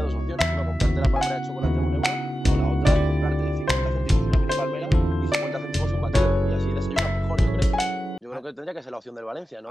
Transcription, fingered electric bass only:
Already playing: C#2
0.40 E2
0.82 D#2
1.64 D#2
2.46 C#2
2.87 D2
3.69 C2
4.10 A1
4.92 E2
5.75 F1
6.16 F#1
6.98 F#1
7.39 A1

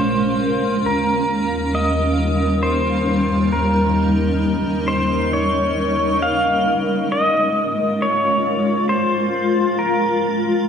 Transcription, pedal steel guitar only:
0.00 C5
0.86 A#4
1.75 D#5
2.63 C5
3.53 A#4
4.88 C5
5.33 C#5
6.22 F5
7.12 D#5
8.02 C#5
8.89 C5
9.79 A#4

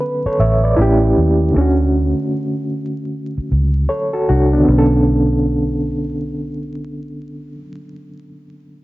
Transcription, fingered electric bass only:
0.26 muted fingered electric bass stroke
0.39 A1
0.78 A1
1.17 D#2
1.56 D2
3.38 muted fingered electric bass stroke
3.52 C#2
4.29 C2
4.68 B1

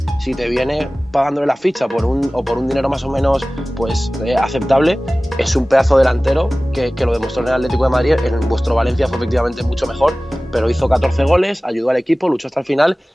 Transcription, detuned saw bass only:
0.08 D#1
1.98 A#1
2.94 F1
3.89 A#1
5.08 D#2
5.80 C#2
6.74 G#1
7.70 C#2
8.89 F2
9.60 D#1
10.55 D#2

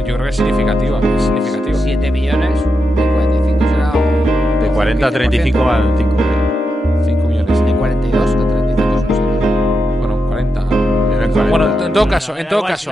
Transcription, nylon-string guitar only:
Already playing: G#3 C4 D#4 F4 C5
0.38 G#3 C4 D#4 F4 C5
1.02 G#3 C4 D#4 F4 C5
2.32 A#3 D4 D#4 G4 C5
2.96 A#3 D4 D#4 G4 C5
3.60 A#3 D4 D#4 G4 C5
3.93 A#3 D4 D#4 G4 A#4
4.24 A#3 D4 D#4 G4 C5
5.54 A#3 D4 D#4 G4 C5
6.18 A#3 D4 D#4 G4 C5
7.48 G#3 C4 D#4 F4 C5
8.12 G#3 C4 D#4 F4 C5
8.77 G#3 C4 D#4 F4 C5
9.09 G#3 C4 D#4 F4 A#4
9.40 G#3 C4 D#4 F4 C5
10.70 G#3 C4 D#4 F4 C5
11.35 G#3 C4 D#4 F4 C5

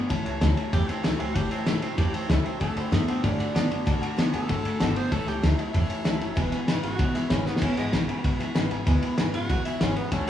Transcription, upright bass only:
0.10 A1
0.26 C#2
0.42 D2
0.57 muted upright bass stroke
0.73 E2
0.89 muted upright bass stroke
1.04 C#2
1.19 C#2
1.35 F#1
1.51 muted upright bass stroke
1.66 C#2
1.82 C#2
1.98 E2
2.13 muted upright bass stroke
2.29 C#2
2.61 D2
2.76 F#2
2.92 F#2
3.07 muted upright bass stroke
3.24 A2
3.39 muted upright bass stroke
3.55 F#2
3.70 F#2
3.87 B1
4.02 muted upright bass stroke
4.18 F#2
4.33 F#2
4.49 A2
4.65 muted upright bass stroke
4.80 G#1
5.12 A1
5.27 C#2
5.43 D2
5.74 E2
6.05 C#2
6.21 F#1
6.37 E1
6.52 muted upright bass stroke
6.67 G#1
6.83 G#1
6.99 B1
7.31 G#1
7.46 muted upright bass stroke
7.62 E1
7.77 G#1
7.93 A1
8.08 muted upright bass stroke
8.24 B1
8.39 muted upright bass stroke
8.55 G#1
8.71 G#1
8.87 D2
9.18 G#1
9.33 G#1
9.49 B1
9.65 muted upright bass stroke
9.81 G#1
9.96 muted upright bass stroke
10.12 D2

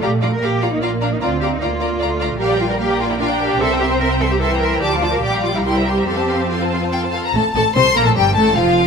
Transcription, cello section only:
0.02 G4
0.22 F4
0.33 A#4
0.42 G4
0.62 F4
0.72 D#4
0.82 F4
1.02 D4
1.12 D#4
1.22 F4
1.42 G4
1.53 D#4
1.62 F4
2.40 G4
2.60 F4
2.71 A#4
2.81 G4
3.00 F4
3.11 E4
3.21 F4
3.41 G4
3.61 A4
3.80 G4
3.91 C5
4.01 A#4
4.21 A4
4.31 G4
4.40 A4
4.60 A#4
4.81 G4
5.01 F4
5.12 A#4
5.22 G4
5.44 F4
5.54 E4
5.64 E4
5.85 G4
6.06 G4
6.49 F4
7.35 A2
7.56 A2
7.76 C3
7.96 A#2
8.06 A2
8.16 G2
8.37 A2
8.57 F2

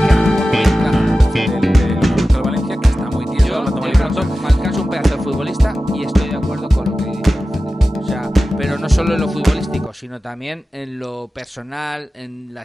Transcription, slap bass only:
0.11 A1
0.53 A2
0.66 A1
0.93 A1
1.35 A2
1.63 F#2
1.75 E2
2.03 A#1

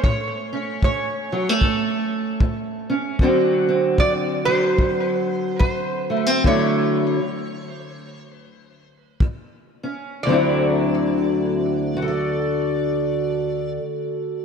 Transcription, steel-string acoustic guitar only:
Already playing: A3
0.06 A2
0.53 C#4
0.85 A2
1.32 F#3
1.49 A3
1.63 A2
2.41 A2
2.90 C#4
3.21 D2 D3 F#3 C4 F#4
3.69 C4
3.99 D2
4.47 F#3
4.80 D2
5.61 D2
6.10 A3
6.26 C4
6.44 D2 D3 F#3 A3 E4
9.22 D#2
9.83 C#4
10.25 D2 D3 F#3
10.30 C4 E4
11.97 F#4
12.02 A4
12.08 D5

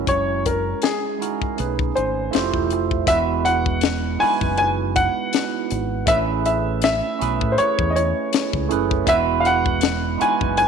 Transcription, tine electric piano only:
Already playing: G#3 C#4 E4 F#4 A#4
1.18 G#3 D#4 E4 F#4 A#4
1.57 A3 C#4 D4 G#4 B4
1.65 D#4
1.96 G#5
2.31 A3 E4 F4 G4 C5 E5
3.06 G#3 B3 E4 F#4 B4
4.19 G#3 D#4 E4 F#4
4.23 B4
6.06 A3 C#4 E4 G#4 B4
7.19 A3 C#4 E4 G#4 B4
8.69 A3 C#4 E4 G#4 B4
9.06 G#3 B3 E4 F#4 B4
10.18 G#3 D#4 E4 F#4 B4

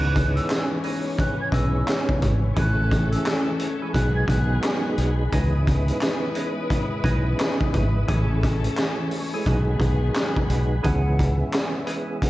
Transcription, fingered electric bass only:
Already playing: C#2
1.52 B1
2.22 G#1
2.57 A1
3.94 B1
4.28 B1
4.98 B1
5.32 C#2
7.04 B1
7.74 G#1
8.09 A1
9.46 B1
9.80 B1
10.50 B1
10.84 C#2

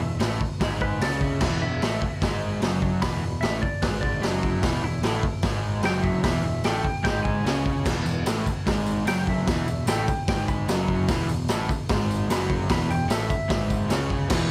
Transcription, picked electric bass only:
0.01 E1
0.20 A1
0.60 G#1
1.00 C#2
1.41 E1
1.61 E1
1.82 A1
2.22 G#1
2.61 F#1
3.03 E1
3.23 E1
3.43 A1
3.82 G#1
4.22 F#1
4.63 E1
4.82 E1
5.02 A1
5.43 G#1
5.83 F#1
6.23 E1
6.43 E1
6.64 A1
7.04 G#1
7.44 C#2
7.85 E1
8.06 E1
8.26 A1
8.67 G#1
9.06 F#1
9.47 E1
9.66 E1
9.86 A1
10.28 G#1
10.68 F#1
11.08 E1
11.28 E1
11.49 A1
11.90 G#1
12.29 F#1
12.70 E1
12.89 E1
13.09 A1
13.49 G#1
13.90 C#2
14.30 E1

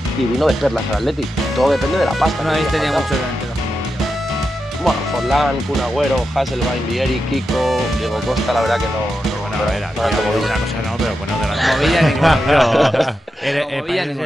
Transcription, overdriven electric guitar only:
0.05 A2 G3 B3 C#4
0.35 muted overdriven electric guitar stroke
0.49 muted overdriven electric guitar stroke
0.78 A2 G3 B3 C#4
0.94 muted overdriven electric guitar stroke
1.23 muted overdriven electric guitar stroke
1.38 A2 G3 B3 C#4
1.67 muted overdriven electric guitar stroke
1.82 E3 G#3 D4 F#4
2.11 muted overdriven electric guitar stroke
2.26 muted overdriven electric guitar stroke
2.55 E3 G#3 D4 F#4
2.69 muted overdriven electric guitar stroke
2.99 muted overdriven electric guitar stroke
3.13 E3 G#3 D4 F#4
3.43 muted overdriven electric guitar stroke
3.58 E3 G#3 D4 F#4
3.88 muted overdriven electric guitar stroke
4.01 muted overdriven electric guitar stroke
4.30 E3 G#3 D4 F#4
4.45 muted overdriven electric guitar stroke
4.75 muted overdriven electric guitar stroke
4.88 E3 G#3 D4 F#4
5.17 muted overdriven electric guitar stroke
5.32 B2 D#3 A3 C#4
5.60 muted overdriven electric guitar stroke
5.74 muted overdriven electric guitar stroke
6.03 B2 D#3 A3 C#4
6.18 muted overdriven electric guitar stroke
6.48 muted overdriven electric guitar stroke
6.62 B2 D#3 A3 C#4
6.91 muted overdriven electric guitar stroke
7.05 B2 D#3 A3 C#4
7.35 muted overdriven electric guitar stroke
7.50 muted overdriven electric guitar stroke
7.79 B2 D#3 A3 C#4
7.94 muted overdriven electric guitar stroke
8.23 muted overdriven electric guitar stroke
8.37 B2 D#3 A3 C#4
8.67 muted overdriven electric guitar stroke
8.81 E3 G#3 D4 F#4
9.10 muted overdriven electric guitar stroke
9.25 muted overdriven electric guitar stroke
9.53 E3 G#3 D4 F#4
9.69 muted overdriven electric guitar stroke
9.97 muted overdriven electric guitar stroke
10.12 E3 G#3 D4 F#4
10.42 muted overdriven electric guitar stroke
10.56 B2 D#3 A3 C#4
10.85 muted overdriven electric guitar stroke
10.99 muted overdriven electric guitar stroke
11.28 B2 D#3 A3 C#4
11.44 muted overdriven electric guitar stroke
11.72 muted overdriven electric guitar stroke
11.86 B2 D#3 A3 C#4
12.16 muted overdriven electric guitar stroke
12.30 E3 D4 G#4 C#5

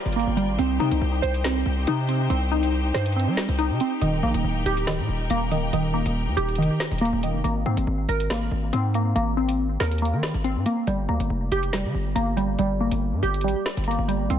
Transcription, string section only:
Already playing: F4 A#4 D5 G5
0.59 D#4 G4 C5
4.01 A#4

